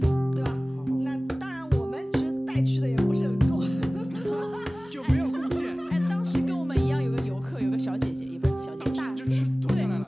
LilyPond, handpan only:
<<
  \new Staff \with { instrumentName = "Handpan" } { \time 4/4 \key c \phrygian \tempo 4 = 71 g'4 c'4 g'8 c'4 f'8 | c'4 aes'4 c'8 f'4 c'8 | g'4 c'4 g'8 c'4 f'8 | }
  \new Staff \with { instrumentName = "Handpan" } { \clef bass \time 4/4 \key c \phrygian c8 r2 r8 c16 r16 g8 | f8 r2 r8 f16 r8. | c8 r2 r8 c16 r16 g8 | }
>>